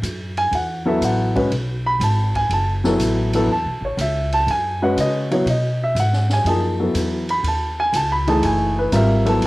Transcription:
0.02 0.51 F#2 medium
0.02 hi-hat pedal medium
0.02 ride medium
0.37 0.52 G#5 medium
0.37 ride soft
0.51 1.00 E2 medium
0.51 0.87 F#5 medium
0.51 ride medium
0.85 1.32 F#3 medium
0.85 1.32 B3 medium
0.85 1.32 E4 medium
0.85 1.33 A4 medium
0.85 1.02 E5 medium
1.01 1.49 A1 medium
1.01 1.36 F#5 medium
1.01 hi-hat pedal medium
1.01 ride medium
1.35 1.50 G#3 medium
1.35 1.50 C#4 medium
1.35 1.50 F#4 medium
1.35 1.50 B4 medium
1.35 kick medium
1.35 ride soft
1.50 1.99 B1 medium
1.50 ride soft
1.86 2.01 B5 loud
2.00 2.48 G#1 medium
2.00 2.35 A5 medium
2.00 hi-hat pedal soft
2.00 ride medium
2.35 2.50 G#5 medium
2.35 kick soft
2.35 ride soft
2.49 2.97 F#1 medium
2.49 2.73 A5 medium
2.49 ride medium
2.84 3.30 F#3 medium
2.84 3.30 B3 medium
2.84 3.31 E4 medium
2.84 3.31 A4 medium
2.84 snare medium
2.98 3.47 A1 medium
2.98 hi-hat pedal medium
2.98 ride medium
3.33 3.48 F#3 medium
3.33 3.48 B3 medium
3.33 3.48 E4 medium
3.33 3.48 A4 medium
3.33 ride medium
3.48 3.66 E2 medium
3.48 3.84 A5 medium
3.65 3.80 B1 medium
3.81 3.97 A1 medium
3.81 3.99 C#5 medium
3.97 4.46 C#2 medium
3.97 4.33 E5 medium
3.97 hi-hat pedal medium
3.97 ride medium
4.32 4.48 A5 loud
4.32 ride soft
4.47 4.95 F#2 medium
4.47 4.82 G#5 medium
4.47 ride medium
4.82 5.28 G#3 medium
4.82 5.28 C#4 medium
4.82 5.28 F#4 medium
4.82 5.28 B4 medium
4.82 4.98 F#5 medium
4.97 5.45 C#3 medium
4.97 5.32 D#5 medium
4.97 hi-hat pedal medium
4.97 ride medium
5.31 5.45 F#3 medium
5.31 5.45 B3 medium
5.31 5.46 E4 medium
5.31 5.45 F#4 medium
5.31 5.47 C#5 medium
5.31 ride soft
5.45 5.94 B2 medium
5.45 ride medium
5.50 5.81 D#5 medium
5.83 5.97 E5 medium
5.95 6.43 G#2 medium
5.95 hi-hat pedal medium
5.95 ride medium
6.00 6.31 F#5 medium
6.13 snare soft
6.29 6.47 G#5 medium
6.29 snare soft
6.29 ride soft
6.44 6.93 F#2 medium
6.44 6.77 F3 medium
6.44 6.76 A#3 medium
6.44 6.77 D#4 soft
6.44 6.77 G#4 medium
6.44 ride medium
6.48 6.93 A5 medium
6.80 7.22 F#3 medium
6.80 7.22 B3 soft
6.80 7.22 E4 soft
6.80 7.22 A4 medium
6.94 7.42 E2 medium
6.94 hi-hat pedal medium
6.94 ride medium
7.29 7.45 B5 medium
7.29 ride soft
7.43 7.91 D#2 medium
7.43 ride medium
7.48 7.79 A5 medium
7.80 7.94 G#5 loud
7.93 8.41 C#2 loud
7.93 8.11 A5 medium
7.93 hi-hat pedal medium
7.93 ride medium
8.12 8.27 B5 medium
8.27 8.89 E3 medium
8.27 8.90 A3 medium
8.27 8.90 D#4 medium
8.27 8.90 G#4 medium
8.27 8.44 A5 medium
8.27 ride soft
8.43 8.91 F#1 medium
8.43 8.77 G#5 medium
8.43 ride medium
8.79 8.93 B4 medium
8.92 9.40 G#1 medium
8.92 9.23 G3 medium
8.92 9.23 C4 medium
8.92 9.23 F4 medium
8.92 9.23 A#4 medium
8.92 9.27 E5 medium
8.92 hi-hat pedal medium
8.92 ride medium
9.25 9.46 F#3 medium
9.25 9.46 B3 medium
9.25 9.46 E4 medium
9.25 9.46 A4 medium
9.25 9.43 A5 medium
9.25 ride soft
9.41 9.46 A1 medium
9.41 ride medium

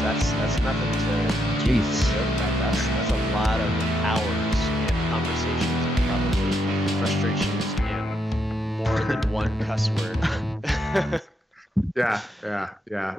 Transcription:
0.00 0.19 D3 medium
0.00 0.20 A3 loud
0.00 0.20 D4 loud
0.20 0.53 A1 medium
0.20 0.55 D3 loud
0.20 0.56 A3 loud
0.20 0.56 D4 loud
0.20 kick medium
0.20 ride medium
0.56 1.52 A1 loud
0.56 0.91 D3 medium
0.56 0.92 A3 medium
0.56 0.92 D4 medium
0.56 kick loud
0.56 ride loud
0.92 1.29 D3 medium
0.92 1.29 A3 medium
0.92 1.30 D4 medium
0.92 ride medium
1.29 1.64 D3 loud
1.29 1.65 A3 medium
1.29 1.66 D4 loud
1.29 snare loud
1.29 ride loud
1.65 1.81 D2 medium
1.65 1.99 D3 medium
1.65 1.99 A3 loud
1.65 2.00 D4 loud
1.65 kick medium
1.65 ride medium
2.01 2.96 C2 loud
2.01 2.36 A2 medium
2.01 2.36 E3 loud
2.01 2.37 A3 loud
2.01 kick loud
2.01 ride loud
2.37 2.71 A2 medium
2.37 2.72 E3 medium
2.37 2.72 A3 medium
2.37 ride medium
2.73 3.06 A2 medium
2.73 3.07 E3 loud
2.73 3.08 A3 loud
2.73 snare loud
2.73 ride loud
3.07 3.40 C2 medium
3.07 3.43 A2 medium
3.07 3.43 E3 loud
3.07 3.44 A3 loud
3.07 kick medium
3.07 ride medium
3.44 4.40 E2 loud
3.44 3.78 A2 medium
3.44 3.79 E3 medium
3.44 3.79 A3 medium
3.44 kick loud
3.44 ride loud
3.79 4.14 A2 medium
3.79 4.15 E3 medium
3.79 4.16 A3 medium
3.79 ride medium
4.15 4.50 A2 medium
4.15 4.51 E3 loud
4.15 4.52 A3 loud
4.15 snare loud
4.15 ride medium
4.52 4.84 D2 medium
4.52 4.86 A2 medium
4.52 4.87 E3 medium
4.52 4.87 A3 medium
4.52 kick medium
4.52 ride medium
4.88 5.23 E2 medium
4.88 5.84 E2 loud
4.88 5.24 B2 loud
4.88 5.24 E3 loud
4.88 kick loud
4.88 ride loud
5.24 5.60 E2 medium
5.24 5.61 B2 medium
5.24 5.62 E3 medium
5.24 ride medium
5.61 5.96 E2 medium
5.61 5.97 B2 loud
5.61 5.97 E3 medium
5.61 snare loud
5.61 ride medium
5.97 6.29 B1 medium
5.97 6.31 E2 medium
5.97 6.31 B2 loud
5.97 6.32 E3 loud
5.97 kick medium
5.97 ride medium
6.32 7.28 G2 loud
6.32 6.69 G2 medium
6.32 6.69 D3 loud
6.32 6.70 G3 loud
6.32 kick loud
6.32 snare medium
6.51 snare medium
6.70 7.04 G2 medium
6.70 7.06 D3 medium
6.70 7.06 G3 medium
6.87 snare medium
7.05 7.41 G2 medium
7.05 7.41 D3 loud
7.05 7.41 G3 loud
7.05 snare medium
7.41 7.76 G2 medium
7.41 7.58 G#2 medium
7.41 7.76 D3 medium
7.41 7.76 G3 medium
7.41 snare loud
7.60 snare medium
7.77 9.05 A2 medium
7.77 8.12 A2 medium
7.77 8.13 E3 medium
7.77 8.13 C4 medium
7.77 kick medium
7.77 floor tom medium
8.14 8.47 A2 medium
8.14 8.47 E3 medium
8.32 floor tom medium
8.51 8.83 A2 medium
8.51 8.84 E3 medium
8.86 9.21 A2 medium
8.86 9.21 E3 medium
8.86 9.21 C4 medium
8.86 floor tom medium
8.86 mid tom medium
9.23 10.51 A2 medium
9.23 9.56 E3 medium
9.23 kick loud
9.41 floor tom medium
9.60 9.92 A2 medium
9.60 9.92 E3 medium
9.78 mid tom medium
9.96 10.29 A2 medium
9.96 10.29 E3 medium
9.96 snare medium
9.96 mid tom medium
10.14 floor tom medium
10.33 10.65 A2 medium
10.33 10.66 E3 medium
10.33 mid tom medium
10.68 11.18 D2 medium
10.68 11.03 D3 medium
10.68 11.03 A3 medium
10.68 11.03 D4 medium
10.68 kick medium
10.68 floor tom medium
11.05 11.18 D3 medium
11.05 11.18 A3 medium

